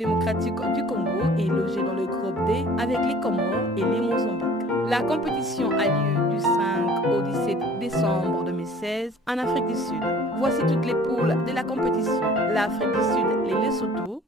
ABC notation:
X:1
M:2/4
L:1/16
Q:1/4=103
K:F
V:1 name="Grand piano"
A4 f3 d | c2 B2 c4 | A4 f3 d | c2 B2 c4 |
B4 g3 e | d4 b3 g | _c4 g2 e =c | A4 z4 |
[FA]4 [cf]3 [Bd] | [Gc]2 [GB]2 [Gc]4 | [FA]2 [Ac] [ce] [cf]3 [Bd] | [Ac] [FA] [GB]2 [Ac]4 |]
V:2 name="Grand piano"
F,,2 [A,CF]2 [A,CF]2 [A,CF]2 | E,,2 [B,CG]2 [B,CG]2 [B,CG]2 | F,,2 [A,CF]2 [A,CF]2 [A,CF]2 | A,,2 [A,CF]2 [A,CF]2 [A,CF]2 |
B,,2 [G,DF]2 C,2 [G,CE]2 | D,2 [F,B,F]2 [F,B,F]2 [F,B,F]2 | _D,2 [F,_CF]2 =C,2 [E,=CG]2 | [F,CF]4 z4 |
F, A, C A, F, C A, C | E, B, G, C E, B, G, C | F, A, C A, F, C A, C | A, C A, F A, C A, F |]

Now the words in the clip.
démocratique du Congo, est logée dans le groupe D avec les Comores et les Mozambiques. La compétition a lieu du 5 au 17 décembre 2016 en Afrique du Sud. Voici toutes les poules de la compétition. L'Afrique du Sud, les Lesotho,